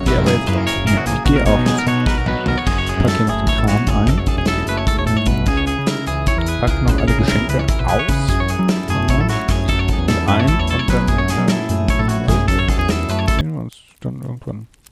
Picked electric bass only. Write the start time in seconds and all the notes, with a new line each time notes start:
0.18 F#2
0.48 F#2
0.76 F#1
1.07 A#1
1.25 B1
1.58 B2
1.86 B2
2.17 B1
2.46 B1
2.66 F#1
2.97 F#2
3.27 F#1
3.58 A1
3.87 F#1
4.07 F#1
4.37 E1
4.66 F#1
4.97 E1
5.27 B1
5.47 C#2
5.78 C#3
6.07 C#2
6.37 E2
6.67 C#2
6.88 C#2
7.18 B1
7.48 C#2
7.80 B1
8.09 C#3
8.28 F#2
8.59 F#3
8.89 F#2
9.18 A2
9.49 F#2
9.69 F#2
9.98 E2
10.28 F#2
10.58 E2
10.89 F#3
11.08 F#2
11.38 F#3
11.69 F#2
11.99 A2
12.28 F#2
12.48 F#2
12.78 E2
13.09 F#2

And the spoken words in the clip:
Ich gehe aber jetzt weg. Nee, ich gehe auch jetzt weg. Ich packe hier noch den Kram ein. Ähm, pack noch alle Geschenke aus. Schon ja. mal. Und ein und dann ähm, ja, sehen wir uns. Sehen wir uns dann irgendwann